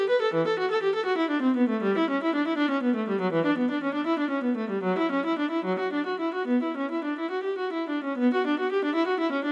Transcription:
0.09 0.22 B4 medium
0.22 0.34 A4 medium
0.34 0.46 E3 medium
0.47 0.59 A4 medium
0.59 0.70 F#4 medium
0.71 0.82 A4 medium
0.83 0.94 G4 medium
0.95 1.06 A4 medium
1.06 1.18 F#4 medium
1.18 1.30 E4 medium
1.30 1.43 D4 medium
1.42 1.56 C4 medium
1.56 1.70 B3 medium
1.69 1.82 A3 medium
1.83 1.96 G3 medium
1.98 2.10 E4 medium
2.10 2.22 C#4 medium
2.23 2.35 E4 medium
2.35 2.47 D4 medium
2.47 2.59 E4 medium
2.58 2.70 D4 medium
2.70 2.83 C#4 medium
2.83 2.95 B3 medium
2.96 3.08 A3 soft
3.09 3.20 G3 medium
3.21 3.33 F#3 medium
3.33 3.44 E3 medium
3.46 3.57 D4 medium
3.58 3.69 B3 medium
3.71 3.82 D4 medium
3.83 3.94 C#4 medium
3.94 4.06 D4 medium
4.06 4.18 E4 medium
4.19 4.31 D4 medium
4.30 4.43 C#4 medium
4.44 4.57 B3 medium
4.57 4.70 A3 medium
4.70 4.84 G3 soft
4.83 4.97 F#3 medium
4.98 5.11 E4 medium
5.12 5.25 C#4 medium
5.26 5.38 E4 medium
5.39 5.51 D4 medium
5.51 5.64 E4 medium
5.65 5.78 F#3 medium
5.79 5.92 F#4 soft
5.93 6.06 D4 medium
6.06 6.20 F#4 soft
6.20 6.33 E4 soft
6.34 6.48 F#4 soft
6.47 6.61 B3 medium
6.63 6.76 E4 soft
6.77 6.90 C#4 soft
6.91 7.04 E4 soft
7.05 7.17 D4 soft
7.19 7.32 E4 soft
7.31 7.44 F#4 medium
7.44 7.58 G4 soft
7.59 7.73 F#4 soft
7.73 7.89 E4 soft
7.90 8.05 D4 soft
8.04 8.19 C#4 soft
8.18 8.32 B3 medium
8.34 8.46 F#4 medium
8.47 8.59 D4 medium
8.59 8.71 F#4 medium
8.72 8.84 G4 medium
8.85 8.96 D4 medium
8.95 9.08 E4 medium
9.07 9.20 F#4 medium
9.20 9.33 E4 medium
9.32 9.45 C#4 medium
9.45 9.52 D4 medium

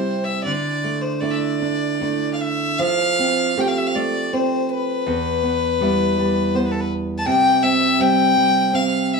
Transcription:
0.00 0.44 C3 medium
0.00 0.53 G3 medium
0.00 0.53 C4 medium
0.00 1.22 E4 medium
0.00 0.25 C5 medium
0.24 0.43 E5 medium
0.43 2.81 D3 medium
0.43 1.03 D5 medium
0.84 1.21 A3 soft
1.01 1.22 C5 medium
1.20 2.00 A3 soft
1.20 1.61 D4 soft
1.20 2.01 E4 soft
1.20 1.32 D5 medium
1.30 2.32 D5 medium
1.30 1.35 E5 medium
1.62 2.01 D4 soft
2.01 3.57 A3 soft
2.01 2.89 D4 soft
2.01 2.88 E4 soft
2.34 2.42 F5 soft
2.41 2.81 E5 medium
2.79 5.07 F3 medium
2.79 3.62 F5 medium
3.19 3.56 C4 soft
3.57 3.94 A3 soft
3.57 4.32 C4 soft
3.57 5.82 G4 medium
3.57 3.69 G5 medium
3.68 3.79 F5 medium
3.78 3.88 E5 medium
3.87 3.97 F5 medium
3.95 5.15 A3 medium
3.95 4.35 D5 medium
4.33 5.15 C4 medium
4.33 4.72 C5 medium
4.70 6.57 B4 medium
5.07 7.27 E2 medium
5.43 5.80 B3 soft
5.81 6.18 G3 medium
5.81 6.54 B3 medium
5.81 9.19 E4 medium
6.18 7.99 G3 medium
6.55 7.35 B3 medium
6.55 6.67 C5 medium
6.65 6.73 B4 medium
6.71 6.82 A4 medium
6.80 6.90 B4 medium
7.18 7.27 A5 medium
7.26 9.19 C3 medium
7.26 7.64 G5 loud
7.63 8.00 C4 medium
7.63 8.02 E5 medium
8.00 8.35 G3 medium
8.00 8.73 C4 medium
8.00 8.76 G5 loud
8.37 9.19 G3 medium
8.73 9.19 C4 medium
8.73 9.15 F5 medium
9.14 9.19 E5 medium

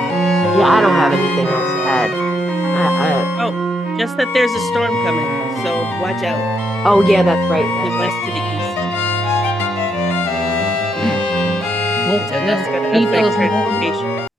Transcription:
0.00 0.11 C#3 medium
0.00 0.11 F#5 medium
0.09 0.42 F3 medium
0.09 1.41 F4 medium
0.09 0.45 C#5 medium
0.09 0.79 G#5 medium
0.43 0.49 G#2 medium
0.43 0.77 C5 medium
0.59 0.77 C3 medium
0.76 1.12 C#3 medium
0.76 1.12 A#4 medium
0.76 1.11 A#5 medium
1.10 1.29 F#3 medium
1.10 1.45 G#4 medium
1.10 1.45 C6 medium
1.27 1.46 F3 medium
1.44 1.63 D#3 medium
1.44 2.14 F#4 medium
1.44 1.78 C5 medium
1.44 2.12 D#6 medium
1.62 1.81 C#3 medium
1.79 1.97 C3 medium
1.79 2.14 D#5 medium
1.96 2.12 D#3 medium
2.12 3.83 F3 medium
2.12 2.49 F4 medium
2.12 3.86 C5 medium
2.12 2.22 C6 medium
2.20 2.29 C#6 soft
2.28 3.87 C6 medium
2.48 2.65 D#4 medium
2.63 2.83 C#4 medium
2.82 3.15 C4 medium
3.15 3.36 C#4 medium
3.34 3.51 D#4 medium
3.51 3.85 F4 medium
3.85 4.03 D#4 medium
4.04 4.21 C#4 medium
4.20 5.52 A#4 medium
4.20 4.56 C#6 medium
4.54 4.62 F2 medium
4.54 4.72 C6 medium
4.72 4.88 G#2 medium
4.72 4.79 A#5 medium
4.89 5.25 A#2 medium
4.89 5.56 C#6 medium
5.23 5.42 C#3 medium
5.40 5.58 C3 medium
5.57 5.73 A#2 medium
5.57 6.26 G4 medium
5.57 5.93 C6 medium
5.73 5.92 A2 medium
5.90 6.09 G2 medium
5.90 6.26 A#5 medium
6.07 6.26 A#2 medium
6.24 6.91 A2 medium
6.24 6.58 C5 medium
6.24 6.60 A5 medium
6.58 6.92 A4 medium
6.58 6.76 C6 medium
6.75 6.91 C#6 medium
6.91 7.59 F2 medium
6.91 7.59 C5 medium
6.91 7.24 C6 medium
7.26 7.44 A#5 medium
7.42 7.58 C6 medium
7.57 8.25 A#2 medium
7.57 8.25 A#4 medium
7.57 7.91 C#6 medium
7.92 8.10 D#6 medium
8.09 8.27 C#6 medium
8.25 8.60 G#2 medium
8.25 10.23 F4 medium
8.25 8.58 C6 medium
8.58 8.75 G2 medium
8.58 8.65 C5 medium
8.75 8.91 F2 medium
8.75 8.83 D#5 medium
8.91 9.60 G#2 medium
8.91 9.25 F5 medium
9.26 9.42 G#5 medium
9.44 9.50 G5 medium
9.58 9.91 G2 medium
9.58 9.66 F5 medium
9.77 9.93 E5 medium
9.91 10.25 F2 medium
9.91 10.12 D5 medium
10.11 10.29 F5 medium
10.26 10.62 E2 medium
10.26 11.64 G4 medium
10.26 10.95 E5 medium
10.60 10.77 G2 medium
10.77 10.94 G#2 medium
10.95 11.28 G2 medium
10.95 11.62 C5 medium
11.28 11.47 F2 medium
11.45 11.64 G2 medium
11.62 11.97 G#2 medium
11.62 12.30 G#4 medium
11.62 12.30 F5 medium
11.96 12.12 A#2 medium
12.13 12.29 G#2 medium
12.30 12.66 C#3 medium
12.30 13.67 G#4 medium
12.30 12.67 G#4 medium
12.30 12.68 D#5 medium
12.65 13.01 C3 medium
12.65 14.28 A#4 medium
12.65 12.83 C#5 medium
12.83 12.90 D#5 medium
12.99 13.35 A#2 medium
12.99 13.37 F5 medium
13.33 13.66 G#2 medium
13.33 13.50 G#5 medium
13.50 13.67 G5 medium
13.66 14.00 G2 medium
13.66 14.28 G4 medium
13.66 13.84 F5 medium
13.85 13.92 D#5 medium
14.01 14.28 A#2 medium
14.01 14.20 C#5 medium
14.18 14.28 F5 medium

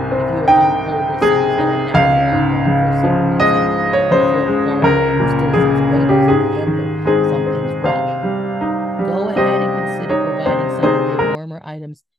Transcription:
0.00 1.91 C2 medium
0.00 0.82 G#2 soft
0.00 1.18 C3 soft
0.00 0.54 G#5 medium
0.12 1.54 C4 soft
0.48 1.56 D#4 medium
0.48 1.24 G5 medium
1.22 1.92 C3 soft
1.22 1.97 G#4 medium
1.58 1.93 D#4 medium
1.94 4.78 C#2 medium
1.94 3.43 F5 loud
2.32 3.71 G#2 soft
2.66 4.06 C#3 soft
3.03 4.43 F3 soft
3.40 4.46 G#3 soft
3.40 3.95 D#5 medium
3.93 4.11 C#5 medium
4.11 4.81 C#3 soft
4.11 4.86 C5 medium
4.48 4.82 G#3 soft
4.82 6.24 C#2 medium
4.82 5.58 A#4 medium
5.20 6.25 A#2 soft
5.54 6.27 C#3 soft
5.54 6.11 G#4 medium
5.93 6.28 C#4 soft
6.09 6.29 G4 medium
6.28 7.81 G#2 soft
6.28 7.06 G#4 medium
6.67 7.81 D#3 soft
7.05 7.82 G#3 soft
7.05 7.45 C4 soft
7.05 7.81 D#4 soft
7.05 7.87 G#4 medium
7.46 7.84 C4 soft
7.84 9.34 C3 soft
7.84 9.32 C5 soft
7.84 9.41 F5 medium
8.23 8.97 G3 soft
8.61 10.06 D#4 soft
8.99 10.43 G3 soft
9.36 10.45 C3 soft
9.36 10.80 G4 soft
9.36 10.44 C5 soft
9.36 10.07 D#5 medium
10.10 10.81 D#4 soft
10.10 10.44 C#5 medium
10.46 10.82 C3 soft
10.46 10.81 C5 medium
10.83 11.35 C3 soft
10.83 11.35 D#4 soft
10.83 11.35 G#4 soft
10.83 11.20 C5 medium
11.19 11.35 G#3 soft
11.19 11.35 A#4 medium

